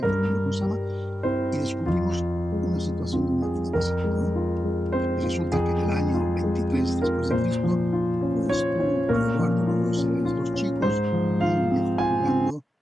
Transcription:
0.03 G2 A#4
0.62 G3
1.23 C4 E4 C5
1.86 F2 F4
2.52 G#3
3.13 C4 F4
3.42 G#4
3.73 F2 A#4
4.04 G#3
4.36 F4
4.64 G#3
4.92 C4 C5
5.23 F4
5.52 F2 G#4
5.84 G#3
6.14 F4
6.44 G#3
6.73 C4
7.02 F4 A#4
7.31 A#2 C5
7.63 F3
7.93 F4
8.21 C#4
8.49 F4 C#5
8.80 C#4
9.09 A#2 A#4 F5
9.13 C#6 F6
9.39 F3
9.67 F4
9.97 C#4
10.25 F4
10.54 C#4
10.82 G#2 C5
11.12 F3
11.40 F4 F5
11.71 C4
11.98 F4 G#5
12.28 C4

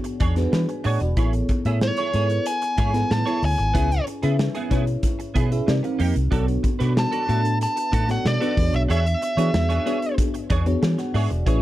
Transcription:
Already playing: B3 D4 F#4 G#4 C#5
0.04 muted clean electric guitar stroke, closed hi-hat
0.20 E2 D4 G#4 C#5, kick, closed hi-hat
0.36 B3 D4 F#4 G#4 B4, muted clean electric guitar stroke, snare, closed hi-hat
0.52 E3 B5, muted clean electric guitar stroke, snare
0.69 B4 G#5, muted clean electric guitar stroke, closed hi-hat
0.84 A2 D4 G#4 C#5 F#5, open hi-hat
1.00 E1 F#4 D5, muted clean electric guitar stroke, closed hi-hat
1.17 A1 B3 E4 G#4 A4 C#5, kick, closed hi-hat
1.33 muted clean electric guitar stroke, closed hi-hat
1.49 muted clean electric guitar stroke, kick, closed hi-hat
1.65 A2 B3 E4 G#4 A4 C#5 E5, closed hi-hat
1.81 C#5, muted clean electric guitar stroke, snare
1.97 E4 G#4 C#5, closed hi-hat
2.13 G#2 B3 E4 G#4 A4 B4 C#5, closed hi-hat
2.21 C#5
2.30 closed hi-hat
2.46 G#5, closed hi-hat
2.62 muted clean electric guitar stroke, closed hi-hat
2.78 G#2 E4 G#4 C#5, kick, closed hi-hat
2.93 B3 E4 G#4 A4 B4, muted clean electric guitar stroke, snare, closed hi-hat
3.10 A2 A5, muted clean electric guitar stroke, snare
3.26 B3 E4 G#4 A4 C#5, closed hi-hat
3.42 D2 G#5, muted clean electric guitar stroke, open hi-hat
3.58 G#1, muted clean electric guitar stroke, closed hi-hat
3.74 C#2 B3 C#4 E4 G#4 B4 C#5, kick, closed hi-hat
3.90 muted clean electric guitar stroke, closed hi-hat
4.06 muted clean electric guitar stroke, closed hi-hat
4.22 C#3 B3 C#4 E4 G#4 B4 E5, closed hi-hat
4.39 muted clean electric guitar stroke, snare
4.55 B3 E4 G#4, closed hi-hat
4.70 B2 B3 C#4 E4 G#4 B4 C#5, kick, snare, closed hi-hat
4.87 closed hi-hat
5.03 kick, closed hi-hat
5.19 muted clean electric guitar stroke, closed hi-hat
5.34 B2 B3 E4 G#4, kick, closed hi-hat
5.51 C#4 E4 G#4 B4 E5, muted clean electric guitar stroke, closed hi-hat
5.67 C3 C4 D#4 G4 A#4 D5, muted clean electric guitar stroke, snare
5.83 C4 D#4 G4 A#4 F5, muted clean electric guitar stroke, closed hi-hat
5.99 F2 A#3 D#4 G4, open hi-hat
6.15 C2, muted clean electric guitar stroke, closed hi-hat
6.31 B1 B3 D4 F#4 A4 C#5, kick, closed hi-hat
6.47 muted clean electric guitar stroke, closed hi-hat
6.63 muted clean electric guitar stroke, kick, closed hi-hat
6.79 B2 B3 D4 F#4 A4 B4, snare, closed hi-hat
6.97 A5, snare
7.11 D4 F#4 A4, closed hi-hat
7.28 A2 B3 D4 F#4 A4 E5, closed hi-hat
7.45 muted clean electric guitar stroke, closed hi-hat
7.61 A5, closed hi-hat
7.76 muted clean electric guitar stroke, closed hi-hat
7.92 A2 D4 F#4 A4, kick, closed hi-hat
8.08 B3 D4 F#4 A4 C#5 F#5, muted clean electric guitar stroke, snare, closed hi-hat
8.25 B2 D5, muted clean electric guitar stroke, snare
8.40 B3 D4 F#4 A4 B4, snare, closed hi-hat
8.57 E2 B3 D4 F#4 G#4 B4, muted clean electric guitar stroke, kick, open hi-hat
8.64 C#5
8.73 B1 E5, muted clean electric guitar stroke, closed hi-hat
8.88 E2 D4 G#4 C#5 E5, closed hi-hat
9.05 muted clean electric guitar stroke, closed hi-hat
9.21 muted clean electric guitar stroke, closed hi-hat
9.37 E3 B3 D4 F#4 G#4 B4 C#5, closed hi-hat
9.53 E2, muted clean electric guitar stroke, snare
9.69 D4 G#4 C#5, closed hi-hat
9.85 B3 D4 F#4 G#4 C#5, closed hi-hat
10.02 muted clean electric guitar stroke, closed hi-hat
10.18 kick, closed hi-hat
10.34 muted clean electric guitar stroke, closed hi-hat
10.50 E2 D4 G#4 C#5, kick, closed hi-hat
10.65 B3 D4 F#4 G#4 C#5, muted clean electric guitar stroke, closed hi-hat
10.82 E3 B4 G#5, muted clean electric guitar stroke, snare
10.98 F#5, muted clean electric guitar stroke, snare, closed hi-hat
11.14 G#2 D4 G#4 C#5 E5, open hi-hat
11.31 E1 F#4 D5, muted clean electric guitar stroke, closed hi-hat
11.46 A1 A3 C#4 E4 G#4 B4 C#5, kick, closed hi-hat

